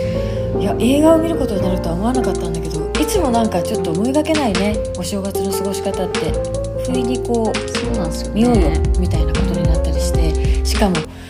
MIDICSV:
0, 0, Header, 1, 6, 480
1, 0, Start_track
1, 0, Tempo, 400000
1, 658, Time_signature, 4, 2, 24, 8
1, 13258, End_track
2, 0, Start_track
2, 0, Title_t, "Grand piano"
2, 0, Program_c, 0, 0
2, 0, Note_on_c, 0, 72, 95
2, 141, Note_off_c, 0, 72, 0
2, 172, Note_on_c, 0, 73, 88
2, 381, Note_off_c, 0, 73, 0
2, 418, Note_on_c, 0, 72, 89
2, 624, Note_off_c, 0, 72, 0
2, 656, Note_on_c, 0, 67, 100
2, 1333, Note_off_c, 0, 67, 0
2, 1378, Note_on_c, 0, 68, 77
2, 1584, Note_off_c, 0, 68, 0
2, 1605, Note_on_c, 0, 70, 76
2, 1817, Note_off_c, 0, 70, 0
2, 1853, Note_on_c, 0, 72, 88
2, 2532, Note_off_c, 0, 72, 0
2, 2580, Note_on_c, 0, 67, 103
2, 3255, Note_off_c, 0, 67, 0
2, 3292, Note_on_c, 0, 68, 81
2, 3501, Note_off_c, 0, 68, 0
2, 3542, Note_on_c, 0, 70, 83
2, 3746, Note_off_c, 0, 70, 0
2, 3780, Note_on_c, 0, 72, 93
2, 3985, Note_off_c, 0, 72, 0
2, 4010, Note_on_c, 0, 73, 80
2, 4219, Note_off_c, 0, 73, 0
2, 4261, Note_on_c, 0, 72, 91
2, 4466, Note_off_c, 0, 72, 0
2, 4487, Note_on_c, 0, 67, 104
2, 5169, Note_off_c, 0, 67, 0
2, 5205, Note_on_c, 0, 68, 70
2, 5417, Note_off_c, 0, 68, 0
2, 5456, Note_on_c, 0, 70, 75
2, 5663, Note_off_c, 0, 70, 0
2, 5695, Note_on_c, 0, 72, 90
2, 6373, Note_off_c, 0, 72, 0
2, 6418, Note_on_c, 0, 67, 112
2, 7094, Note_off_c, 0, 67, 0
2, 7142, Note_on_c, 0, 68, 81
2, 7347, Note_off_c, 0, 68, 0
2, 7381, Note_on_c, 0, 70, 91
2, 7586, Note_off_c, 0, 70, 0
2, 7611, Note_on_c, 0, 72, 99
2, 7820, Note_off_c, 0, 72, 0
2, 7850, Note_on_c, 0, 73, 87
2, 8060, Note_off_c, 0, 73, 0
2, 8096, Note_on_c, 0, 72, 91
2, 8303, Note_off_c, 0, 72, 0
2, 8337, Note_on_c, 0, 67, 103
2, 9014, Note_off_c, 0, 67, 0
2, 9059, Note_on_c, 0, 68, 82
2, 9265, Note_off_c, 0, 68, 0
2, 9287, Note_on_c, 0, 70, 78
2, 9498, Note_off_c, 0, 70, 0
2, 9535, Note_on_c, 0, 72, 85
2, 10213, Note_off_c, 0, 72, 0
2, 10261, Note_on_c, 0, 67, 99
2, 10936, Note_off_c, 0, 67, 0
2, 10973, Note_on_c, 0, 68, 83
2, 11181, Note_off_c, 0, 68, 0
2, 11222, Note_on_c, 0, 70, 85
2, 11426, Note_off_c, 0, 70, 0
2, 11459, Note_on_c, 0, 72, 94
2, 11665, Note_off_c, 0, 72, 0
2, 11690, Note_on_c, 0, 73, 82
2, 11899, Note_off_c, 0, 73, 0
2, 11941, Note_on_c, 0, 72, 91
2, 12146, Note_off_c, 0, 72, 0
2, 12165, Note_on_c, 0, 67, 104
2, 12847, Note_off_c, 0, 67, 0
2, 12883, Note_on_c, 0, 68, 73
2, 13096, Note_off_c, 0, 68, 0
2, 13135, Note_on_c, 0, 70, 72
2, 13258, Note_off_c, 0, 70, 0
2, 13258, End_track
3, 0, Start_track
3, 0, Title_t, "Grand piano"
3, 0, Program_c, 1, 0
3, 0, Control_c, 1, 64, 127
3, 0, Note_on_c, 1, 53, 64
3, 0, Note_on_c, 1, 56, 58
3, 0, Note_on_c, 1, 60, 62
3, 0, Note_on_c, 1, 67, 64
3, 0, Note_on_c, 1, 72, 75
3, 141, Note_off_c, 1, 53, 0
3, 145, Note_off_c, 1, 56, 0
3, 148, Note_off_c, 1, 60, 0
3, 151, Note_off_c, 1, 67, 0
3, 155, Note_off_c, 1, 72, 0
3, 164, Note_on_c, 1, 53, 53
3, 168, Note_on_c, 1, 56, 46
3, 171, Note_on_c, 1, 60, 44
3, 175, Note_on_c, 1, 67, 47
3, 178, Note_on_c, 1, 70, 56
3, 620, Note_off_c, 1, 56, 0
3, 638, Note_on_c, 1, 56, 69
3, 644, Note_on_c, 1, 58, 61
3, 646, Note_off_c, 1, 70, 0
3, 651, Note_off_c, 1, 53, 0
3, 651, Note_on_c, 1, 61, 64
3, 654, Note_off_c, 1, 60, 0
3, 656, Note_off_c, 1, 67, 0
3, 657, Note_on_c, 1, 65, 60
3, 664, Note_on_c, 1, 70, 72
3, 673, Control_c, 1, 64, 0
3, 868, Control_c, 1, 64, 127
3, 2529, Note_off_c, 1, 56, 0
3, 2532, Note_off_c, 1, 58, 0
3, 2536, Note_off_c, 1, 61, 0
3, 2539, Note_off_c, 1, 65, 0
3, 2542, Note_off_c, 1, 70, 0
3, 2596, Control_c, 1, 64, 0
3, 13258, End_track
4, 0, Start_track
4, 0, Title_t, "Ambient pad"
4, 0, Program_c, 2, 92
4, 0, Note_on_c, 2, 41, 79
4, 0, Note_on_c, 2, 53, 75
4, 0, Note_on_c, 2, 56, 71
4, 0, Note_on_c, 2, 67, 87
4, 638, Note_off_c, 2, 41, 0
4, 638, Note_off_c, 2, 53, 0
4, 638, Note_off_c, 2, 56, 0
4, 638, Note_off_c, 2, 67, 0
4, 657, Note_on_c, 2, 37, 78
4, 657, Note_on_c, 2, 49, 71
4, 657, Note_on_c, 2, 58, 74
4, 657, Note_on_c, 2, 65, 86
4, 2558, Note_off_c, 2, 37, 0
4, 2558, Note_off_c, 2, 49, 0
4, 2558, Note_off_c, 2, 58, 0
4, 2558, Note_off_c, 2, 65, 0
4, 13258, End_track
5, 0, Start_track
5, 0, Title_t, "808-style bass"
5, 0, Program_c, 3, 38
5, 10257, Note_on_c, 3, 36, 101
5, 10498, Note_on_c, 3, 39, 100
5, 10516, Note_off_c, 3, 36, 0
5, 10608, Note_off_c, 3, 39, 0
5, 10616, Note_on_c, 3, 36, 108
5, 10856, Note_on_c, 3, 43, 99
5, 10874, Note_off_c, 3, 36, 0
5, 10971, Note_off_c, 3, 43, 0
5, 10977, Note_on_c, 3, 36, 105
5, 11215, Note_on_c, 3, 55, 99
5, 11233, Note_off_c, 3, 36, 0
5, 11558, Note_off_c, 3, 55, 0
5, 11577, Note_on_c, 3, 36, 99
5, 12153, Note_off_c, 3, 36, 0
5, 12176, Note_on_c, 3, 36, 106
5, 12522, Note_off_c, 3, 36, 0
5, 12536, Note_on_c, 3, 36, 109
5, 12897, Note_on_c, 3, 34, 99
5, 12915, Note_off_c, 3, 36, 0
5, 13011, Note_off_c, 3, 34, 0
5, 13258, End_track
6, 0, Start_track
6, 0, Title_t, "Drums"
6, 2575, Note_on_c, 9, 42, 89
6, 2694, Note_off_c, 9, 42, 0
6, 2694, Note_on_c, 9, 42, 58
6, 2814, Note_off_c, 9, 42, 0
6, 2819, Note_on_c, 9, 42, 81
6, 2937, Note_off_c, 9, 42, 0
6, 2937, Note_on_c, 9, 42, 52
6, 3055, Note_off_c, 9, 42, 0
6, 3055, Note_on_c, 9, 42, 91
6, 3175, Note_off_c, 9, 42, 0
6, 3180, Note_on_c, 9, 42, 52
6, 3291, Note_off_c, 9, 42, 0
6, 3291, Note_on_c, 9, 42, 71
6, 3411, Note_off_c, 9, 42, 0
6, 3538, Note_on_c, 9, 38, 120
6, 3539, Note_on_c, 9, 42, 92
6, 3551, Note_on_c, 9, 39, 96
6, 3654, Note_off_c, 9, 42, 0
6, 3654, Note_on_c, 9, 42, 61
6, 3658, Note_off_c, 9, 38, 0
6, 3671, Note_off_c, 9, 39, 0
6, 3770, Note_off_c, 9, 42, 0
6, 3770, Note_on_c, 9, 42, 70
6, 3890, Note_off_c, 9, 42, 0
6, 3897, Note_on_c, 9, 42, 55
6, 4014, Note_off_c, 9, 42, 0
6, 4014, Note_on_c, 9, 42, 95
6, 4134, Note_off_c, 9, 42, 0
6, 4134, Note_on_c, 9, 42, 63
6, 4254, Note_off_c, 9, 42, 0
6, 4378, Note_on_c, 9, 42, 80
6, 4496, Note_off_c, 9, 42, 0
6, 4496, Note_on_c, 9, 42, 85
6, 4614, Note_off_c, 9, 42, 0
6, 4614, Note_on_c, 9, 42, 59
6, 4734, Note_off_c, 9, 42, 0
6, 4738, Note_on_c, 9, 42, 80
6, 4857, Note_off_c, 9, 42, 0
6, 4857, Note_on_c, 9, 42, 52
6, 4974, Note_off_c, 9, 42, 0
6, 4974, Note_on_c, 9, 42, 95
6, 5094, Note_off_c, 9, 42, 0
6, 5099, Note_on_c, 9, 42, 51
6, 5210, Note_on_c, 9, 46, 78
6, 5218, Note_on_c, 9, 38, 94
6, 5219, Note_off_c, 9, 42, 0
6, 5231, Note_on_c, 9, 39, 73
6, 5330, Note_off_c, 9, 46, 0
6, 5338, Note_off_c, 9, 38, 0
6, 5351, Note_off_c, 9, 39, 0
6, 5457, Note_on_c, 9, 38, 118
6, 5458, Note_on_c, 9, 42, 89
6, 5470, Note_on_c, 9, 39, 94
6, 5574, Note_off_c, 9, 42, 0
6, 5574, Note_on_c, 9, 42, 61
6, 5577, Note_off_c, 9, 38, 0
6, 5590, Note_off_c, 9, 39, 0
6, 5691, Note_off_c, 9, 42, 0
6, 5691, Note_on_c, 9, 42, 70
6, 5811, Note_off_c, 9, 42, 0
6, 5819, Note_on_c, 9, 42, 55
6, 5936, Note_off_c, 9, 42, 0
6, 5936, Note_on_c, 9, 42, 90
6, 6054, Note_off_c, 9, 42, 0
6, 6054, Note_on_c, 9, 42, 65
6, 6174, Note_off_c, 9, 42, 0
6, 6299, Note_on_c, 9, 42, 82
6, 6416, Note_off_c, 9, 42, 0
6, 6416, Note_on_c, 9, 42, 85
6, 6534, Note_off_c, 9, 42, 0
6, 6534, Note_on_c, 9, 42, 59
6, 6654, Note_off_c, 9, 42, 0
6, 6658, Note_on_c, 9, 42, 83
6, 6777, Note_off_c, 9, 42, 0
6, 6777, Note_on_c, 9, 42, 54
6, 6893, Note_off_c, 9, 42, 0
6, 6893, Note_on_c, 9, 42, 92
6, 7013, Note_off_c, 9, 42, 0
6, 7018, Note_on_c, 9, 42, 51
6, 7128, Note_off_c, 9, 42, 0
6, 7128, Note_on_c, 9, 42, 74
6, 7248, Note_off_c, 9, 42, 0
6, 7375, Note_on_c, 9, 38, 123
6, 7376, Note_on_c, 9, 42, 90
6, 7388, Note_on_c, 9, 39, 96
6, 7491, Note_off_c, 9, 42, 0
6, 7491, Note_on_c, 9, 42, 61
6, 7495, Note_off_c, 9, 38, 0
6, 7508, Note_off_c, 9, 39, 0
6, 7608, Note_off_c, 9, 42, 0
6, 7608, Note_on_c, 9, 42, 70
6, 7728, Note_off_c, 9, 42, 0
6, 7735, Note_on_c, 9, 42, 56
6, 7854, Note_off_c, 9, 42, 0
6, 7854, Note_on_c, 9, 42, 92
6, 7973, Note_off_c, 9, 42, 0
6, 7973, Note_on_c, 9, 42, 65
6, 8093, Note_off_c, 9, 42, 0
6, 8217, Note_on_c, 9, 42, 81
6, 8334, Note_off_c, 9, 42, 0
6, 8334, Note_on_c, 9, 42, 86
6, 8454, Note_off_c, 9, 42, 0
6, 8454, Note_on_c, 9, 42, 59
6, 8574, Note_off_c, 9, 42, 0
6, 8578, Note_on_c, 9, 42, 81
6, 8698, Note_off_c, 9, 42, 0
6, 8698, Note_on_c, 9, 42, 52
6, 8814, Note_off_c, 9, 42, 0
6, 8814, Note_on_c, 9, 42, 91
6, 8934, Note_off_c, 9, 42, 0
6, 8940, Note_on_c, 9, 42, 54
6, 9049, Note_on_c, 9, 46, 79
6, 9056, Note_off_c, 9, 42, 0
6, 9056, Note_on_c, 9, 42, 46
6, 9057, Note_on_c, 9, 38, 90
6, 9070, Note_on_c, 9, 39, 76
6, 9136, Note_off_c, 9, 42, 0
6, 9136, Note_on_c, 9, 42, 59
6, 9169, Note_off_c, 9, 46, 0
6, 9177, Note_off_c, 9, 38, 0
6, 9190, Note_off_c, 9, 39, 0
6, 9215, Note_off_c, 9, 42, 0
6, 9215, Note_on_c, 9, 42, 78
6, 9297, Note_on_c, 9, 38, 121
6, 9298, Note_off_c, 9, 42, 0
6, 9298, Note_on_c, 9, 42, 92
6, 9310, Note_on_c, 9, 39, 93
6, 9413, Note_off_c, 9, 42, 0
6, 9413, Note_on_c, 9, 42, 60
6, 9417, Note_off_c, 9, 38, 0
6, 9430, Note_off_c, 9, 39, 0
6, 9531, Note_off_c, 9, 42, 0
6, 9531, Note_on_c, 9, 42, 67
6, 9651, Note_off_c, 9, 42, 0
6, 9657, Note_on_c, 9, 42, 54
6, 9775, Note_off_c, 9, 42, 0
6, 9775, Note_on_c, 9, 42, 89
6, 9894, Note_off_c, 9, 42, 0
6, 9894, Note_on_c, 9, 42, 65
6, 10014, Note_off_c, 9, 42, 0
6, 10138, Note_on_c, 9, 42, 80
6, 10255, Note_off_c, 9, 42, 0
6, 10255, Note_on_c, 9, 42, 87
6, 10257, Note_on_c, 9, 36, 121
6, 10375, Note_off_c, 9, 42, 0
6, 10375, Note_on_c, 9, 42, 57
6, 10377, Note_off_c, 9, 36, 0
6, 10495, Note_off_c, 9, 42, 0
6, 10499, Note_on_c, 9, 42, 82
6, 10616, Note_on_c, 9, 36, 95
6, 10617, Note_off_c, 9, 42, 0
6, 10617, Note_on_c, 9, 42, 55
6, 10734, Note_off_c, 9, 42, 0
6, 10734, Note_on_c, 9, 42, 89
6, 10736, Note_off_c, 9, 36, 0
6, 10854, Note_off_c, 9, 42, 0
6, 10860, Note_on_c, 9, 42, 53
6, 10970, Note_off_c, 9, 42, 0
6, 10970, Note_on_c, 9, 42, 72
6, 10976, Note_on_c, 9, 36, 85
6, 11090, Note_off_c, 9, 42, 0
6, 11096, Note_off_c, 9, 36, 0
6, 11217, Note_on_c, 9, 38, 120
6, 11218, Note_on_c, 9, 42, 89
6, 11230, Note_on_c, 9, 39, 97
6, 11334, Note_off_c, 9, 42, 0
6, 11334, Note_on_c, 9, 42, 60
6, 11337, Note_off_c, 9, 38, 0
6, 11350, Note_off_c, 9, 39, 0
6, 11451, Note_off_c, 9, 42, 0
6, 11451, Note_on_c, 9, 42, 69
6, 11571, Note_off_c, 9, 42, 0
6, 11577, Note_on_c, 9, 36, 86
6, 11577, Note_on_c, 9, 42, 55
6, 11695, Note_off_c, 9, 42, 0
6, 11695, Note_on_c, 9, 42, 94
6, 11697, Note_off_c, 9, 36, 0
6, 11813, Note_off_c, 9, 42, 0
6, 11813, Note_on_c, 9, 42, 65
6, 11933, Note_off_c, 9, 42, 0
6, 12057, Note_on_c, 9, 42, 82
6, 12175, Note_off_c, 9, 42, 0
6, 12175, Note_on_c, 9, 42, 86
6, 12176, Note_on_c, 9, 36, 121
6, 12293, Note_off_c, 9, 42, 0
6, 12293, Note_on_c, 9, 42, 58
6, 12296, Note_off_c, 9, 36, 0
6, 12413, Note_off_c, 9, 42, 0
6, 12419, Note_on_c, 9, 42, 81
6, 12536, Note_on_c, 9, 36, 96
6, 12539, Note_off_c, 9, 42, 0
6, 12539, Note_on_c, 9, 42, 53
6, 12655, Note_off_c, 9, 42, 0
6, 12655, Note_on_c, 9, 42, 92
6, 12656, Note_off_c, 9, 36, 0
6, 12775, Note_off_c, 9, 42, 0
6, 12782, Note_on_c, 9, 42, 50
6, 12892, Note_on_c, 9, 46, 78
6, 12900, Note_on_c, 9, 38, 94
6, 12902, Note_off_c, 9, 42, 0
6, 12913, Note_on_c, 9, 39, 76
6, 13012, Note_off_c, 9, 46, 0
6, 13020, Note_off_c, 9, 38, 0
6, 13033, Note_off_c, 9, 39, 0
6, 13139, Note_on_c, 9, 38, 118
6, 13140, Note_on_c, 9, 42, 90
6, 13152, Note_on_c, 9, 39, 96
6, 13258, Note_off_c, 9, 38, 0
6, 13258, Note_off_c, 9, 39, 0
6, 13258, Note_off_c, 9, 42, 0
6, 13258, End_track
0, 0, End_of_file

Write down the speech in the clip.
いや映画を見ることになるとは思わなかったんだけどいつもなんかちょっと思いがけないねお正月の過ごし方って不意にこうそうなんすよ、ね、見ようよみたいなことになったりしてしかも